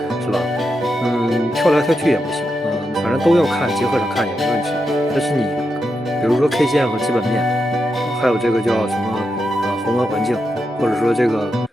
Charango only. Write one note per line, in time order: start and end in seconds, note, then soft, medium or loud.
0.10 0.33 B4 medium
0.10 0.33 D5 medium
0.10 0.34 F#5 medium
0.34 0.46 B4 medium
0.34 0.46 D5 medium
0.34 0.45 F#5 medium
0.46 0.57 D5 soft
0.46 0.58 F#5 medium
0.58 0.79 B4 medium
0.58 0.80 D5 medium
0.58 0.81 F#5 medium
0.80 0.93 B4 medium
0.80 0.93 D5 medium
0.80 0.91 F#5 medium
0.92 1.04 D5 soft
0.92 1.04 F#5 medium
1.04 1.26 B4 medium
1.04 1.27 D5 medium
1.04 1.28 F#5 medium
1.27 1.40 B4 medium
1.27 1.39 D5 medium
1.27 1.38 F#5 medium
1.39 1.51 D5 soft
1.39 1.52 F#5 medium
1.51 1.74 A4 soft
1.51 1.75 D5 medium
1.51 1.76 F#5 medium
1.76 1.88 A4 medium
1.76 1.88 D5 medium
1.76 1.87 F#5 medium
1.88 1.99 D5 soft
1.88 2.00 F#5 medium
2.00 2.23 A4 medium
2.00 2.24 D5 medium
2.00 2.24 F#5 medium
2.24 2.36 A4 medium
2.24 2.36 D5 medium
2.24 2.34 F#5 medium
2.35 2.46 D5 soft
2.35 2.48 F#5 medium
2.47 2.70 A4 medium
2.47 2.71 D5 medium
2.47 2.71 F#5 medium
2.71 2.83 A4 medium
2.71 2.83 D5 medium
2.71 2.81 F#5 medium
2.83 2.94 D5 soft
2.83 2.94 F#5 medium
2.94 3.19 G4 medium
2.94 3.18 B4 medium
2.94 3.19 D5 medium
2.94 3.17 G5 medium
2.94 3.20 B5 medium
3.19 3.31 B4 medium
3.19 3.31 D5 medium
3.19 3.31 G5 medium
3.19 3.30 B5 medium
3.31 3.42 B4 soft
3.31 3.42 D5 soft
3.31 3.43 B5 soft
3.43 3.66 B4 medium
3.43 3.66 D5 medium
3.43 3.65 G5 medium
3.43 3.67 B5 medium
3.66 3.79 B4 medium
3.66 3.79 D5 medium
3.66 3.78 G5 medium
3.66 3.79 B5 medium
3.80 3.91 B4 soft
3.80 3.91 D5 soft
3.80 3.91 B5 medium
3.92 4.15 G4 medium
3.92 4.15 B4 medium
3.92 4.15 D5 medium
3.92 4.14 G5 medium
3.92 4.15 B5 medium
4.15 4.27 B4 medium
4.15 4.27 D5 medium
4.15 4.27 G5 medium
4.15 4.26 B5 medium
4.27 4.39 B4 soft
4.27 4.39 D5 soft
4.27 4.39 B5 soft
4.39 4.62 A4 medium
4.39 4.62 D5 medium
4.39 4.63 F#5 medium
4.63 4.75 A4 medium
4.63 4.75 D5 medium
4.63 4.74 F#5 medium
4.75 4.87 D5 soft
4.75 4.86 F#5 medium
4.87 5.09 A4 medium
4.87 5.09 D5 medium
4.87 5.10 F#5 medium
5.10 5.22 A4 medium
5.10 5.22 D5 medium
5.10 5.21 F#5 medium
5.22 5.34 D5 soft
5.22 5.34 F#5 medium
5.34 5.57 A4 medium
5.34 5.58 D5 medium
5.34 5.58 F#5 medium
5.58 5.70 A4 medium
5.58 5.70 D5 medium
5.58 5.69 F#5 medium
5.70 5.81 D5 soft
5.70 5.81 F#5 medium
5.82 6.04 B4 medium
5.82 6.05 D5 medium
5.82 6.06 F#5 loud
6.06 6.17 B4 medium
6.06 6.18 D5 medium
6.06 6.16 F#5 medium
6.18 6.29 D5 soft
6.18 6.29 F#5 soft
6.29 6.51 B4 medium
6.29 6.52 D5 medium
6.29 6.53 F#5 medium
6.52 6.64 B4 medium
6.52 6.65 D5 medium
6.52 6.64 F#5 medium
6.65 6.76 D5 soft
6.65 6.77 F#5 soft
6.77 6.99 B4 medium
6.77 7.00 D5 medium
6.77 7.00 F#5 medium
7.00 7.12 B4 medium
7.00 7.13 D5 medium
7.00 7.11 F#5 medium
7.13 7.24 D5 soft
7.13 7.24 F#5 medium
7.25 7.48 B4 medium
7.25 7.48 D5 medium
7.25 7.49 F#5 medium
7.49 7.60 B4 medium
7.49 7.60 D5 medium
7.49 7.59 F#5 medium
7.60 7.72 D5 soft
7.60 7.72 F#5 medium
7.73 7.95 B4 medium
7.73 7.95 D5 medium
7.73 7.97 F#5 medium
7.96 8.08 B4 medium
7.96 8.08 D5 medium
7.96 8.07 F#5 medium
8.08 8.20 D5 soft
8.08 8.19 F#5 soft
8.21 8.42 B4 medium
8.21 8.43 D5 medium
8.21 8.43 F#5 medium
8.44 8.55 B4 medium
8.44 8.55 D5 medium
8.44 8.53 F#5 medium
8.54 8.67 D5 medium
8.54 8.67 F#5 medium
8.67 8.91 G4 medium
8.67 8.91 B4 medium
8.67 8.91 D5 medium
8.67 8.90 G5 medium
8.67 8.91 B5 medium
8.92 9.03 B4 medium
8.92 9.02 D5 medium
8.92 9.03 G5 medium
8.92 9.02 B5 medium
9.03 9.15 B4 soft
9.03 9.15 D5 soft
9.03 9.14 B5 soft
9.16 9.38 B4 medium
9.16 9.38 D5 medium
9.16 9.38 G5 medium
9.16 9.39 B5 medium
9.39 9.50 B4 medium
9.39 9.51 D5 medium
9.39 9.50 G5 medium
9.39 9.50 B5 medium
9.51 9.62 B4 soft
9.51 9.62 D5 soft
9.51 9.62 B5 medium
9.62 9.86 G4 medium
9.62 9.86 B4 medium
9.62 9.86 D5 medium
9.62 9.85 G5 medium
9.62 9.86 B5 medium
9.86 9.98 B4 medium
9.86 9.98 D5 medium
9.86 9.98 G5 medium
9.86 9.97 B5 medium
9.98 10.10 B4 soft
9.98 10.10 D5 medium
9.98 10.10 B5 soft
10.10 10.31 A4 medium
10.10 10.32 D5 medium
10.10 10.33 F#5 medium
10.33 10.45 A4 medium
10.33 10.45 D5 medium
10.33 10.44 F#5 medium
10.45 10.56 D5 soft
10.45 10.55 F#5 medium
10.56 10.78 A4 medium
10.56 10.79 D5 medium
10.56 10.79 F#5 medium
10.79 10.92 A4 medium
10.79 10.92 D5 medium
10.79 10.91 F#5 medium
10.92 11.03 D5 soft
10.92 11.04 F#5 medium
11.04 11.27 A4 soft
11.04 11.28 D5 medium
11.04 11.28 F#5 medium
11.28 11.40 A4 medium
11.28 11.40 D5 medium
11.28 11.40 F#5 medium
11.41 11.52 D5 soft
11.41 11.52 F#5 medium
11.52 11.67 B4 medium
11.52 11.67 D5 medium
11.52 11.67 F#5 medium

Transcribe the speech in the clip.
是吧？嗯，跳来跳去也不行，嗯，反正都要看，结合着看也没问题。但是你，比如说 K 线和基本面，还有这个叫什么呃宏观环境，或者说这个